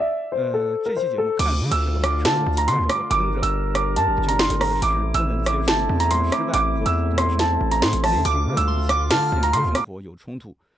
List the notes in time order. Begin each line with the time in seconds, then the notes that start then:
0.00 E5
0.32 C5
0.54 A4
0.86 A#4
0.96 C5
1.18 A4
1.39 D2 D3 A3 F4 D6, closed hi-hat, crash
1.61 D3
1.71 D2 E6, closed hi-hat
2.04 D6, cross-stick, closed hi-hat
2.25 D3 A5, snare, closed hi-hat
2.46 D2
2.57 A#5, closed hi-hat
2.68 D3 C6, closed hi-hat
2.79 D2
2.89 D6, cross-stick, closed hi-hat
3.11 G1 G3 D4 A#4 D6, closed hi-hat
3.43 G1 E6, closed hi-hat
3.75 D6, cross-stick, closed hi-hat
3.96 G2 A5, closed hi-hat
4.07 G1
4.18 G1
4.28 A#5, closed hi-hat
4.39 C6, snare
4.50 G1, closed hi-hat
4.61 A#5, cross-stick, open hi-hat
4.82 A1 A3 C4 E4 D6, closed hi-hat
5.14 A1 E6, closed hi-hat
5.46 D6, cross-stick, closed hi-hat
5.68 G1 A5, snare, closed hi-hat
5.89 E2
6.00 A#5, closed hi-hat
6.11 C6, closed hi-hat
6.32 D6, cross-stick, closed hi-hat
6.54 A1 D6, closed hi-hat
6.75 G1
6.86 E2 E6, closed hi-hat
7.18 C6, cross-stick, closed hi-hat
7.39 A5, snare, closed hi-hat
7.61 A1
7.71 A#5, closed hi-hat
7.82 A2 C6, snare
7.93 A1, closed hi-hat
8.04 A5, cross-stick, open hi-hat
8.14 E2
8.25 D2 D3 F4 D6, closed hi-hat
8.46 D3
8.57 D2 E6, closed hi-hat
8.68 C6
8.89 D6, cross-stick, closed hi-hat
9.10 D3 A5 F6, snare, closed hi-hat
9.32 D2
9.43 A#5, closed hi-hat
9.53 D3 C6, closed hi-hat
9.64 D2
9.75 D6, cross-stick, closed hi-hat